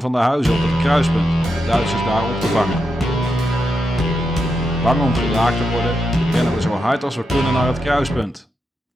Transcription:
0.45 E1 E2 E3, kick, crash
1.44 E1 E2, crash
1.73 G1 G2 G3, kick
2.41 snare, crash
2.71 E1 E2
3.01 B1 B2 B3, kick
3.22 snare
3.39 crash
3.98 E1 E2 E3, kick
4.36 kick, crash
5.15 A#1 A#2 A#3, kick
5.34 crash
6.13 E1 E2 E3, kick
6.32 E1 E2, snare, crash
6.63 muted fingered electric bass stroke, muted distorted electric guitar stroke
7.30 G1 G2 G3, kick, crash
7.61 E1 E2
8.10 E1 E2

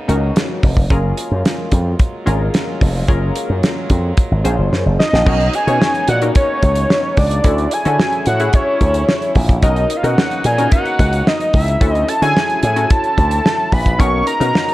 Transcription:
Already playing: C#3 A#3 B3 D#4
0.08 C#2 C#4 D#4 F#4 A#4, closed hi-hat
0.36 snare, closed hi-hat
0.63 F1, kick, open hi-hat
0.77 kick
0.90 F#1 F#3 G#3 A#3 C#4 F4 G#4 A#4, kick, closed hi-hat
1.17 closed hi-hat
1.31 F#2
1.45 snare, closed hi-hat
1.72 F2, kick, closed hi-hat
1.99 kick, closed hi-hat
2.26 G#1 C#4 F4 G#4 A#4, closed hi-hat
2.54 snare, closed hi-hat
2.81 F1, kick, open hi-hat
3.08 F#1 C#4 F4 G#4 A#4, kick, closed hi-hat
3.36 closed hi-hat
3.50 F#2
3.63 snare, closed hi-hat
3.90 F2, kick, closed hi-hat
4.17 kick, closed hi-hat
4.31 G#1
4.44 A#1 C#4 F4 G#4 C5, closed hi-hat
4.58 F#1
4.72 F#2, snare
4.86 F#1
4.99 D#5, snare
5.13 A#1, snare
5.26 B1 C#3 A#3 B3 C#4 D#4 F#4 A#4, kick, crash
5.41 closed hi-hat
5.54 G#5, closed hi-hat
5.67 B2 C#4 D#4 F#4 C#5, closed hi-hat
5.82 snare
5.95 closed hi-hat
6.08 A#2 F#5, closed hi-hat
6.22 C#4 D#4 F#4 A#4, closed hi-hat
6.35 C#5, kick, closed hi-hat
6.63 C#2, kick, closed hi-hat
6.75 closed hi-hat
6.90 snare
7.17 C#2 D5, kick, open hi-hat
7.31 closed hi-hat
7.44 D2 D3 F#3 C#4 E4 F#4 A4, kick, closed hi-hat
7.58 closed hi-hat
7.71 G#5, closed hi-hat
7.85 D3 C#4 E4 F#4 A4, closed hi-hat
8.00 snare
8.13 closed hi-hat
8.26 A2 F#5, closed hi-hat
8.40 C#4 E4 F#4 G#4, closed hi-hat
8.53 C#5, kick, closed hi-hat
8.81 D2, kick, closed hi-hat
8.94 closed hi-hat
9.09 snare
9.22 closed hi-hat
9.35 A#1, kick, open hi-hat
9.49 kick, closed hi-hat
9.62 B1 C#3 A#3 B3 C#4 D#4 F#4 A#4 D#5, kick, closed hi-hat
9.76 closed hi-hat
9.90 closed hi-hat
9.97 F5
10.03 B2 C#4 D#4 F#4 A#4 F#5, closed hi-hat
10.18 snare
10.31 closed hi-hat
10.44 A#2 G#5, closed hi-hat
10.58 C#4 D#4 F#4 A#4, closed hi-hat
10.72 F#5, kick, closed hi-hat
10.86 closed hi-hat
10.99 C#2, kick, closed hi-hat
11.13 closed hi-hat
11.27 D#5, snare
11.41 closed hi-hat
11.53 C#2 E5, kick, open hi-hat
11.68 closed hi-hat
11.81 D2 D3 F#3 C#4 E4 F#4 A4, kick, closed hi-hat
11.92 D#5, closed hi-hat
12.08 A5, closed hi-hat
12.22 D3 C#4 E4 F#4 A4 G#5, closed hi-hat
12.37 snare
12.50 closed hi-hat
12.63 A2 G#5, closed hi-hat
12.76 C#4 E4 F#4 A4, closed hi-hat
12.90 A5, kick, closed hi-hat
13.04 closed hi-hat
13.18 D2, kick, closed hi-hat
13.31 closed hi-hat
13.46 snare
13.72 A#1 B5, kick, open hi-hat
13.86 kick, closed hi-hat
13.99 B1 C#3 A#3 B3 C#4 D#4 F#4 A#4 C#6, kick, closed hi-hat
14.27 A#5, closed hi-hat
14.40 B2 C#4 D#4 F#4 A#4, closed hi-hat
14.55 snare
14.69 closed hi-hat

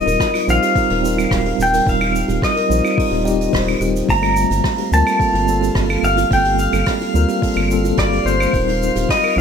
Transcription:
Already playing: G3 C4 D#4 F4 A#4 D#5
0.06 D#1 A#4, open hi-hat, shaker
0.20 kick, cross-stick, open hi-hat, shaker
0.34 F4, open hi-hat, claves
0.47 A#1 G3 C4 D#4 F4 C5 F5, shaker
0.62 G4, open hi-hat, shaker
0.75 G3 C4 D#4 F4 A#4, kick, open hi-hat, shaker
0.90 D#1 A#4, open hi-hat
1.02 G3 C4 D#4 F4, shaker
1.06 A#4
1.17 F4, open hi-hat, claves, shaker
1.31 D#1, kick, cross-stick, open hi-hat, shaker
1.46 G4, open hi-hat
1.58 D#1, shaker
1.63 G5
1.74 A#4, open hi-hat, shaker
1.84 D#1 G3 C4 D#4 F4, kick, open hi-hat
1.89 A#4 F5, shaker
2.01 F4, open hi-hat, claves
2.16 shaker
2.28 D#1 G4, open hi-hat, shaker
2.42 D#5, kick, cross-stick, open hi-hat, shaker
2.56 A#4, open hi-hat
2.69 A#1 G3 C4 D#4 F4 C5, shaker
2.84 F4, open hi-hat, claves, shaker
2.97 G3 C4 D#4 F4 A#4, kick, open hi-hat, shaker
3.11 D#1 G4, open hi-hat
3.24 G3 C4 D#4 F4 D#5, shaker
3.28 G4
3.41 open hi-hat, shaker
3.53 D#1 C5, kick, cross-stick, open hi-hat, shaker
3.68 open hi-hat, claves
3.80 D#1 G4, shaker
3.96 open hi-hat, shaker
4.07 G1 G3 A#3 F4 F5 A#5 F6, kick, open hi-hat, shaker
4.12 A3
4.23 A4, open hi-hat, claves
4.36 shaker
4.50 G1 F4, open hi-hat, shaker
4.64 kick, cross-stick, open hi-hat, shaker
4.78 G4, open hi-hat
4.91 D2 G3 A#3 C4 F4 A#4 A5, shaker
5.06 A4, open hi-hat, claves, shaker
5.19 G3 A#3 C4 F4 A4, kick, open hi-hat, shaker
5.33 G1 F4, open hi-hat
5.46 G3 A#3 C4 F4, shaker
5.50 A4
5.61 G4, open hi-hat, shaker
5.75 G1, kick, cross-stick, open hi-hat, shaker
5.89 A4, open hi-hat, claves
6.03 G1 F5, shaker
6.17 F4, open hi-hat, shaker
6.30 G1 G3 A#3 C4 F4 G5, kick, open hi-hat, shaker
6.34 A4
6.45 G4, open hi-hat
6.59 F5, shaker
6.72 G1 A4, open hi-hat, claves, shaker
6.86 kick, cross-stick, open hi-hat, shaker
7.01 F4, open hi-hat
7.13 D2 G3 A#3 C4 F4 A#4, shaker
7.28 G4, open hi-hat, shaker
7.42 G3 A#3 C4 F4 A4, kick, open hi-hat, shaker
7.56 G1 A4, open hi-hat, claves
7.69 G3 A#3 C4 F4, shaker
7.73 A4
7.84 F4, open hi-hat, shaker
7.97 G1 D5, kick, cross-stick, open hi-hat, shaker
8.13 G4, open hi-hat
8.25 G1 C5, shaker
8.40 A4, open hi-hat, claves, shaker
8.52 D#1 G3 C4 D#4 F4, kick, open hi-hat, shaker
8.56 A#4
8.68 F4, open hi-hat
8.83 shaker
8.96 D#1 G4, open hi-hat, shaker
9.09 D#5, kick, cross-stick, open hi-hat, shaker
9.24 A#4, open hi-hat, claves
9.36 A#1 G3 C4 D#4 F4

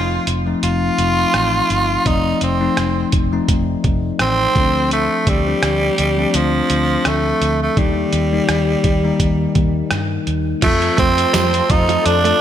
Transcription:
Already playing: F1 F3 A3 C4 D#4 F4
0.27 F1, closed hi-hat
0.46 F3 A3 C4 D#4
0.63 F1 F4, closed hi-hat
0.98 F1, closed hi-hat
1.34 A1, cross-stick, closed hi-hat
1.70 G1, closed hi-hat
2.05 F1 F3 A3 C4 D#4 D5, kick, closed hi-hat
2.41 F1 C4, closed hi-hat
2.60 F3 A3 C4 D#4
2.77 F1, cross-stick, closed hi-hat
3.12 F1, kick, closed hi-hat
3.32 F3 A3 C4 D#4
3.48 F1, kick, closed hi-hat
3.84 F1, kick, closed hi-hat
4.19 A1 C4, cross-stick, closed hi-hat
4.55 D2 F3 A3 C4 D4, kick, closed hi-hat
4.91 A3, closed hi-hat
5.27 D2 G3, kick, closed hi-hat
5.46 F3 A3 C4 D4
5.63 D2, cross-stick, closed hi-hat
5.98 D2, closed hi-hat
6.18 F3 A3 C4 D4
6.34 D2 F3, closed hi-hat
6.70 D2, closed hi-hat
7.05 D2 A3, cross-stick, closed hi-hat
7.41 D2, closed hi-hat
7.63 A3
7.76 D#2 D#3 G3 A#3 D#4, kick, closed hi-hat
8.13 D#2, closed hi-hat
8.32 D#3 G3 A#3 D#4
8.48 D#2, cross-stick, closed hi-hat
8.84 D#2, kick, closed hi-hat
9.04 D#3 G3 A#3 D#4
9.20 D#2, kick, closed hi-hat
9.55 D#2, kick, closed hi-hat
9.91 G2, cross-stick, closed hi-hat
10.27 D#2, closed hi-hat
10.62 F2 F3 A3 C4 F4 A4 C5 A5, kick, closed hi-hat, crash
10.82 muted clean electric guitar stroke, closed hi-hat
10.98 F2 A3 C4, kick, closed hi-hat
11.18 closed hi-hat
11.33 F2 G3, snare, closed hi-hat, tambourine
11.54 closed hi-hat
11.69 F2 D#4, muted clean electric guitar stroke, kick, closed hi-hat
11.89 F3, closed hi-hat
12.06 F2 D4, closed hi-hat
12.25 A3, closed hi-hat

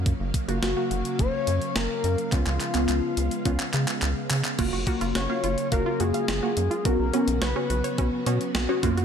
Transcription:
Already playing: F#2 C#3 F#3 A#3 F4 F#4 F5
0.06 kick, closed hi-hat
0.20 F#1
0.34 kick, closed hi-hat
0.48 F#1 A#3 F4 F#4, closed hi-hat
0.63 F#1 F#4, snare, closed hi-hat
0.77 A#3 F#4 F5
0.91 F#1, closed hi-hat
1.05 closed hi-hat
1.19 F#1 C#5, kick, closed hi-hat
1.47 F#2, closed hi-hat
1.62 closed hi-hat
1.76 F#1 A#4, snare, closed hi-hat
2.04 F#2, closed hi-hat
2.18 closed hi-hat
2.32 C#2 G#3 B3 C#4 F4, kick, clap, closed hi-hat
2.46 C#2, clap
2.60 clap, closed hi-hat
2.75 C#2 B3 C#4 F4, clap, closed hi-hat
2.89 C#2, clap, closed hi-hat
3.17 C#2, closed hi-hat
3.31 closed hi-hat
3.45 C#2 B3 C#4 F4, kick, closed hi-hat
3.60 clap
3.73 C#3, clap, closed hi-hat
3.88 clap, closed hi-hat
4.02 C#2, clap, closed hi-hat
4.30 C#3, clap, open hi-hat
4.44 clap, closed hi-hat
4.59 F#1 C#3 F#3 A#3 F4 F#4, kick, closed hi-hat, crash
4.73 F#1 F#4
4.87 A#3 F4 F#4, kick, closed hi-hat
5.01 F#1 F4, closed hi-hat
5.15 F#1 F#4 C#5, snare, closed hi-hat
5.29 A#3 F4 F#4 F5
5.44 F#1 F4, closed hi-hat
5.58 closed hi-hat
5.72 F#1 A#3 F4 F#4 A#4 F5, kick, closed hi-hat
5.86 F4
6.00 F#2 A#3 F4 F#4 G#4, closed hi-hat
6.14 F5, closed hi-hat
6.28 F#1, snare, closed hi-hat
6.43 A#3 F4 F#4
6.57 F#2, closed hi-hat
6.71 F4, closed hi-hat
6.85 B1 C#3 F#3 B3 C#4 F#4 A#4, kick, closed hi-hat
6.99 B1
7.13 B3 C#4 F#4, closed hi-hat
7.28 B1, closed hi-hat
7.42 B1 B4 C#5, snare, closed hi-hat
7.56 B3 C#4 F#4
7.70 B1 F#4, closed hi-hat
7.84 C#5, closed hi-hat
7.98 B1 B3 C#4 F#4, kick, closed hi-hat
8.26 B2 B3 C#4 F#4 C#5, closed hi-hat
8.41 closed hi-hat
8.55 B1 F#4, snare, closed hi-hat
8.69 B3 C#4 F#4 C#5
8.83 F#2 A#3 F4 F#4 F5, kick, closed hi-hat
8.97 F#4, closed hi-hat

